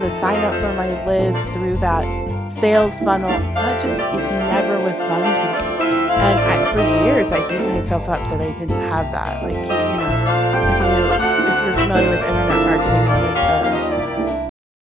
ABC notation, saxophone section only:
X:1
M:4/4
L:1/16
Q:"Swing" 1/4=215
K:Cmix
V:1 name="Saxophone section"
[F,C_EA]2 [F,CEB]4 [A,EFc]8 z2 | z16 | z16 | z2 [DAcf]4 [A,DGc]2 [CGAd]2 [A,DGc]4 [G,CDA]2 |
[A,DGc]6 [DAcf]4 [A,DGc]4 [CFAd]2- | [K:Dm] [CFAd]2 [CFAe]4 [CEAf]4 [CFAd]4 [CFAd]2 | [CGA_e]8 [C^FAd]2 [A,_EFc]2 [^F,CEA]3 z | z16 |
z8 z2 [CGA_e]4 [DAc=e]2- | [DAce]2 [DAcf]4 [Fcdg]4 [DAcf]4 [DAcf]2 | [DAc^f]8 [C^FAe]2 [A,DFc]4 [B,=FAd]2- | [B,FAd]2 [DABe]4 [DABf]4 [B,FAd]4 [^CGBf]2- |
[^CGBf]2 [_DGBf]2 [DGB_e]2 [B,=EG=d]6 z4 |]